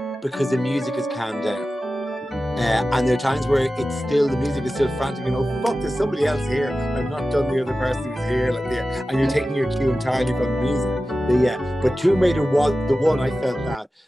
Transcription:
Already playing: A3 C#5
0.32 F#3 D4 D5
0.57 B4
0.82 C#4 C#5
1.32 B3 E4 D5
1.57 F#4
1.82 A3 G4
2.07 A4
2.31 D2 D3 D4 B4 F#5
2.56 C2 C3
2.81 B1 B2
3.30 A1 A2 C4 C5
3.78 E2 E3 B3
4.04 A3
4.28 D2 D3 G3 B4 G5
4.52 F#3
4.75 C#2 C#3 E3 A4
5.01 F#3
5.25 B1 B2 G3 G4
5.49 A3
5.73 G1 G2 B3
5.97 C#4
6.22 G#1 G#2 B3 G#4 G#5
6.46 F#5
6.70 A1 A2 E5
7.18 B1 B2 D4 F#4 D5
7.67 G#1 G#2 C#4 E4 A5
7.91 D4
8.16 A1 A2 E4 B4 G5
8.65 B1 B2 F#5
9.13 C#2 C#3 C#4 A4 E5
9.39 G4
9.63 A1 A2 F#4 C#5
9.88 E4
10.13 B1 B2 B3 D4 B4
10.36 A3
10.61 G3
11.09 D2 D3 F#3 F#4 A4
11.34 G4
11.59 F#1 F#2 C#4 F#4
11.84 E4
12.08 G1 G2 B3 D4 B4
12.56 A1 A2 A3
13.05 B1 B2 G3 E4
13.31 F#4
13.55 C#2 C#3 E3 G4

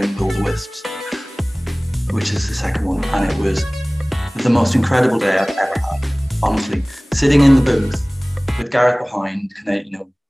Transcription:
0.03 snare, open hi-hat
0.18 A1, open hi-hat
0.30 A4, open hi-hat
0.46 A4, cross-stick, open hi-hat
0.58 open hi-hat
0.73 open hi-hat
0.84 B3 D4 E4 A4 B4, cross-stick, open hi-hat
1.00 B4, open hi-hat
1.12 snare
1.28 open hi-hat
1.39 kick, open hi-hat
1.54 E1, open hi-hat
1.67 snare, open hi-hat
1.82 open hi-hat
1.93 B1, open hi-hat
2.09 G2, cross-stick, open hi-hat
2.22 snare, open hi-hat
2.36 kick, open hi-hat
2.48 B1, open hi-hat
2.64 open hi-hat
2.75 D2, kick, open hi-hat
2.90 F#1, open hi-hat
3.03 A3 C#4 E4 F#4 B4, cross-stick, open hi-hat
3.18 open hi-hat
3.30 D2, snare, open hi-hat
3.46 open hi-hat
3.57 C#5, kick, open hi-hat
3.73 C#5, open hi-hat
3.85 open hi-hat
4.00 cross-stick, open hi-hat
4.12 F#2 A3 C#4 E4 F#4, kick, open hi-hat
4.28 open hi-hat
4.39 snare
4.55 F#2, open hi-hat
4.67 open hi-hat
4.83 cross-stick, open hi-hat
4.85 open hi-hat
4.88 open hi-hat
4.90 open hi-hat
4.92 open hi-hat
4.94 open hi-hat
5.09 open hi-hat
5.21 B3 C#4 E4 G#4, cross-stick, open hi-hat
5.29 cross-stick
5.37 E5, cross-stick, open hi-hat
5.42 cross-stick
5.48 E5, snare, open hi-hat
5.64 open hi-hat
5.75 kick, open hi-hat
5.91 C#2, open hi-hat
6.03 snare, open hi-hat
6.19 open hi-hat
6.30 A1, open hi-hat
6.46 A1, cross-stick, open hi-hat
6.58 snare, open hi-hat
6.73 kick
6.79 open hi-hat
6.85 open hi-hat
6.88 open hi-hat
6.90 open hi-hat
6.93 open hi-hat
6.98 open hi-hat
7.00 open hi-hat
7.12 F#1, kick, open hi-hat
7.27 B1, open hi-hat
7.39 A3 C#4 E4 G#4 B4, cross-stick, open hi-hat
7.55 open hi-hat
7.66 F#1, snare, open hi-hat
7.82 open hi-hat
7.94 kick, open hi-hat
8.10 open hi-hat
8.22 open hi-hat
8.37 cross-stick, open hi-hat
8.48 B1 A3 C#4 E4 G#4, kick, open hi-hat

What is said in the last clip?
and Will the Wisps, which is the second one, and it was the most incredible day I've ever had. Honestly, sitting in the booth with Gareth behind, you know,